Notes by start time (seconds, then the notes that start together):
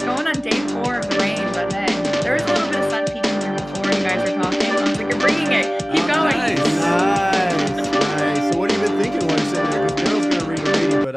Already playing: G1 D4 G4 D5, sub drop
0.00 G3 D4 D5, closed hi-hat
0.09 D5, snare
0.17 closed hi-hat
0.34 kick, closed hi-hat
0.51 G1 G5, snare, closed hi-hat
0.68 closed hi-hat
0.84 kick, closed hi-hat
0.94 closed hi-hat
1.02 kick, closed hi-hat
1.11 G3 D4 D5, snare
1.19 snare, closed hi-hat
1.28 closed hi-hat
1.36 A#1 G3 D4 D5, snare, closed hi-hat
1.46 snare
1.53 A#1, closed hi-hat
1.70 kick, closed hi-hat
1.87 snare, closed hi-hat
2.04 G1, snare, closed hi-hat
2.13 snare
2.22 G1, kick, closed hi-hat
2.39 G1, kick, snare, closed hi-hat
2.47 G3 D4 D5, snare
2.55 snare, closed hi-hat
2.64 snare
2.73 G3 D4 D5, closed hi-hat
2.81 snare
2.90 closed hi-hat
3.06 kick, closed hi-hat
3.23 G1, snare, closed hi-hat
3.41 closed hi-hat
3.58 kick, closed hi-hat
3.67 closed hi-hat
3.75 kick, closed hi-hat
3.84 G3 D4 D5, snare
3.92 snare, closed hi-hat
4.01 snare, closed hi-hat
4.09 A#1, snare, closed hi-hat
4.17 snare
4.26 closed hi-hat
4.43 kick, snare, closed hi-hat
4.52 snare
4.60 snare, closed hi-hat
4.69 G3 D4 D5, snare, closed hi-hat
4.77 snare, closed hi-hat
4.86 snare, closed hi-hat
4.94 G1 F5, kick, closed hi-hat
5.11 G1, kick, snare, closed hi-hat
5.20 G3 D4 D5, snare
5.27 snare, closed hi-hat
5.37 snare
5.45 G3 D4 D5, closed hi-hat
5.55 snare
5.63 closed hi-hat
5.79 kick, closed hi-hat
5.97 G1, snare, closed hi-hat
6.14 closed hi-hat
6.31 kick, closed hi-hat
6.40 closed hi-hat
6.48 kick, closed hi-hat
6.56 G3 D4 D5, snare
6.65 snare, closed hi-hat
6.73 closed hi-hat
6.81 A#1 G3 D4 D5, snare, closed hi-hat
6.91 snare
6.99 A#1, closed hi-hat
7.16 kick, closed hi-hat
7.33 snare, closed hi-hat
7.50 G1, snare, closed hi-hat
7.59 snare
7.67 G1, kick, closed hi-hat
7.84 G1, kick, snare, closed hi-hat
7.93 G3 D4 D5, snare
8.01 snare, closed hi-hat
8.10 snare
8.18 G3 D4 D5, closed hi-hat
8.26 snare
8.35 closed hi-hat
8.52 kick, closed hi-hat
8.69 G1, snare, closed hi-hat
8.86 closed hi-hat
9.04 kick, closed hi-hat
9.12 closed hi-hat
9.21 kick, closed hi-hat
9.29 snare
9.37 snare, closed hi-hat
9.46 closed hi-hat
9.54 A#1 G3 D4 D5, snare, closed hi-hat
9.63 snare
9.71 D2, closed hi-hat
9.83 F5
9.88 kick, closed hi-hat
9.97 snare
10.05 snare, closed hi-hat
10.14 snare, closed hi-hat
10.23 closed hi-hat
10.31 snare
10.40 G1 D5, kick, closed hi-hat
10.57 G1, kick, snare, closed hi-hat
10.65 G3 D4 D5, snare
10.73 snare, closed hi-hat
10.82 snare
10.91 G3 D4 D5, closed hi-hat
11.00 snare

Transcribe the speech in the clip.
going on day four of the rain, but hey, there was a little bit of sun peeking through before when you guys were talking. I was like, "You're bringing it. Keep Oh, going." nice. Nice, nice. So, what have you been thinking while you're sitting there? Because Darrell's going to read a reading, but